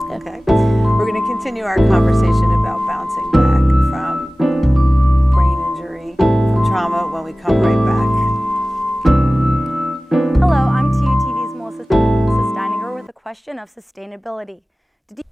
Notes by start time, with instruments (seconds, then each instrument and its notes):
Already playing: upright piano E3 B3 C4 D4
0.47 upright bass A1, upright piano G3 A3 C4 E4, vibraphone A5
0.85 vibraphone C6
1.76 upright bass A1, upright piano G3 A3 C4 E4
1.90 upright piano G3 A3 C4 E4, vibraphone D6
2.27 vibraphone C6
3.33 upright bass C2, upright piano E3 B3 C4 D4, vibraphone E6
4.39 upright piano E3 B3 C4 D4
4.63 upright bass C2
4.76 vibraphone D6
5.33 vibraphone C6
6.19 upright bass A1, upright piano G3 A3 C4 E4, vibraphone A5
6.56 vibraphone C6
7.47 upright bass A1, upright piano G3 A3 C4 E4
7.62 upright piano G3 A3 C4 E4, vibraphone D6
7.98 vibraphone C6
9.05 upright bass C2, upright piano E3 B3 C4 D4, vibraphone E6
10.11 upright piano E3 B3 C4 D4
10.35 upright bass C2
10.49 vibraphone D6
11.06 vibraphone C6
11.90 upright bass A1, upright piano G3 A3 C4 E4, vibraphone A5
12.28 vibraphone C6